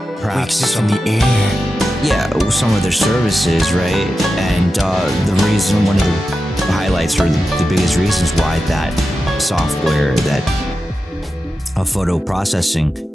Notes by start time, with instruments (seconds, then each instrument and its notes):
Already playing: steel-string acoustic guitar E3 G3 D4 E4, tonewheel organ D4 E4 G4 B4, five-string banjo B4
0.16 steel-string acoustic guitar E3 G3 D4 E4
0.30 steel-string acoustic guitar E3 G3 D4 E4
0.62 steel-string acoustic guitar E2 B2 E3 G3 D4 E4, five-string banjo A4
0.91 steel-string acoustic guitar E3 G3 D4 E4, five-string banjo A4
1.06 steel-string acoustic guitar E3 G3 D4 E4
1.20 fingered electric bass G1, steel-string acoustic guitar G2 D3 G3 B3 D4 G4, tonewheel organ B3 D4 G4 B4, five-string banjo G4, kick, tambourine, crash
1.49 fingered electric bass G1, tambourine
1.80 fingered electric bass E1, steel-string acoustic guitar G2 D3 G3 B3 D4 G4, five-string banjo B4, snare, ride bell, tambourine
1.95 steel-string acoustic guitar G3 B3 D4 G4
2.10 fingered electric bass G1, steel-string acoustic guitar G3 B3 D4 G4, five-string banjo C#5, kick, tambourine
2.25 steel-string acoustic guitar G3 B3 D4 G4, muted overdriven electric guitar stroke
2.40 fingered electric bass G1, five-string banjo D5, kick, ride bell
2.55 steel-string acoustic guitar G3 B3 D4 G4
2.69 fingered electric bass G1, steel-string acoustic guitar G3 B3 D4 G4, snare, tambourine
2.86 muted overdriven electric guitar stroke
2.98 fingered electric bass D2, steel-string acoustic guitar G2 D3 G3 B3 D4 G4, snare, ride bell, tambourine
3.03 five-string banjo D5
3.29 fingered electric bass G1, steel-string acoustic guitar G3 B3 D4 G4, tambourine
3.43 steel-string acoustic guitar G3 B3 D4 G4, snare
3.59 fingered electric bass A1, steel-string acoustic guitar A2 E3 B3 C#4 E4, overdriven electric guitar A3 A4, tonewheel organ C#4 E4 A4 B4, five-string banjo C#5, kick, ride bell, tambourine
3.88 fingered electric bass C#2, tambourine
3.94 five-string banjo B4
4.17 fingered electric bass A1, steel-string acoustic guitar A2 E3 B3 C#4 E4, overdriven electric guitar A3 A4, snare, ride bell, tambourine
4.24 five-string banjo C#5
4.32 overdriven electric guitar A3 A4, steel-string acoustic guitar B3 C#4 E4
4.47 steel-string acoustic guitar E3 B3 C#4 E4, overdriven electric guitar A3 A4, kick, tambourine
4.63 steel-string acoustic guitar B3 C#4 E4, muted overdriven electric guitar stroke
4.79 fingered electric bass A1, kick, ride bell
4.92 overdriven electric guitar A3 A4, steel-string acoustic guitar B3 C#4 E4
5.08 fingered electric bass A1, steel-string acoustic guitar E3 B3 C#4 E4, overdriven electric guitar A3 A4, snare, tambourine
5.22 steel-string acoustic guitar B3 C#4 E4, muted overdriven electric guitar stroke
5.38 fingered electric bass A1, steel-string acoustic guitar A2 E3 B3 C#4 E4, overdriven electric guitar A3 A4, snare, ride bell, tambourine
5.43 five-string banjo B4
5.67 fingered electric bass E2, steel-string acoustic guitar E3 B3 C#4 E4, overdriven electric guitar A3 A4, tambourine
5.81 overdriven electric guitar A3 A4, steel-string acoustic guitar B3 C#4 E4, snare
5.95 fingered electric bass D2, steel-string acoustic guitar D3 A3 F#4, tonewheel organ D4 F#4 A4, overdriven electric guitar D4, kick, tambourine
5.99 five-string banjo A4, ride bell
6.28 fingered electric bass D2, tambourine
6.33 five-string banjo B4
6.57 fingered electric bass B1, steel-string acoustic guitar D3 A3 C#4 F#4, overdriven electric guitar D4, snare, ride bell, tambourine
6.61 five-string banjo C#5
6.72 steel-string acoustic guitar A3 C#4 F#4, overdriven electric guitar D4
6.86 fingered electric bass D2, steel-string acoustic guitar D3 A3 C#4 F#4, overdriven electric guitar D4, kick, tambourine
7.02 steel-string acoustic guitar A3 F#4, muted overdriven electric guitar stroke
7.18 fingered electric bass D2, five-string banjo E5, kick, ride bell
7.32 steel-string acoustic guitar A3 C#4 F#4, overdriven electric guitar D4
7.46 fingered electric bass D2, steel-string acoustic guitar D3 A3 F#4, overdriven electric guitar D4, tambourine
7.52 five-string banjo D5
7.63 muted overdriven electric guitar stroke
7.77 fingered electric bass A2, steel-string acoustic guitar D3 A3 F#4, overdriven electric guitar D4, snare, ride bell, tambourine
8.06 fingered electric bass D2, steel-string acoustic guitar D3 A3 C#4 F#4, overdriven electric guitar D4, five-string banjo C#5, tambourine
8.22 steel-string acoustic guitar A3 C#4 F#4, overdriven electric guitar D4, snare
8.36 fingered electric bass E1, steel-string acoustic guitar E2 B2 E3 G3 D4 E4, overdriven electric guitar B3 G4, tonewheel organ D4 E4 G4 B4, five-string banjo B4, kick, ride bell, tambourine
8.67 fingered electric bass G1, kick, tambourine
8.97 fingered electric bass C#2, steel-string acoustic guitar E2 B2 E3 G3 D4 E4, overdriven electric guitar B3, kick, snare, ride bell, tambourine
9.01 overdriven electric guitar G4
9.12 steel-string acoustic guitar E3 G3 D4 E4, overdriven electric guitar B3 G4
9.26 steel-string acoustic guitar E3 G3 D4 E4, overdriven electric guitar B3 G4, five-string banjo C#5, kick, tambourine
9.45 muted overdriven electric guitar stroke
9.55 fingered electric bass D2, steel-string acoustic guitar D3 A3 C#4 F#4, tonewheel organ D4 F#4 A4, five-string banjo D5, kick, ride bell, tambourine
9.60 overdriven electric guitar D4
9.71 steel-string acoustic guitar A3 C#4 F#4, overdriven electric guitar D4
9.86 fingered electric bass D2, steel-string acoustic guitar D3 A3 F#4, overdriven electric guitar D4, five-string banjo C#5, snare, tambourine
10.04 muted overdriven electric guitar stroke
10.16 fingered electric bass D2, steel-string acoustic guitar D3 A3 F#4, overdriven electric guitar D4, snare, ride bell, tambourine
10.46 fingered electric bass E1, steel-string acoustic guitar E2 B2 E3 G3 D4 E4, overdriven electric guitar B3, tonewheel organ D4 E4 G4 B4, five-string banjo G4, kick, crash, tambourine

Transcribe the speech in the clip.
perhaps some in the air. yeah, some of their services, right? And uh, the reason, one of the highlights or the, the biggest reasons why that software, that uh, photo processing